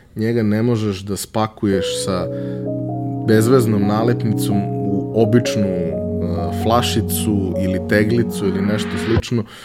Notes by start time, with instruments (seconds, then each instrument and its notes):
1.72 analog synth pad B2 F#3 C#4 D#4 G#4, felt piano B4
2.19 felt piano C#5
2.66 felt piano D#5
2.89 felt piano F5
3.82 felt piano F#5
4.52 felt piano F5
5.21 felt piano D#5
5.44 analog synth pad F#2 F3 F#3 A#3, felt piano C#5
5.91 felt piano D#5
6.38 felt piano F5
6.61 felt piano F#5
7.31 riser
7.54 felt piano C#5
9.16 808-style bass B1, analog synth pad G#3 B3 D#4, felt piano B4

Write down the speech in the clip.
njega ne možeš da spakuješ sa bezveznom nalepnicom u običnu uh, flašicu ili teglicu ili nešto slično,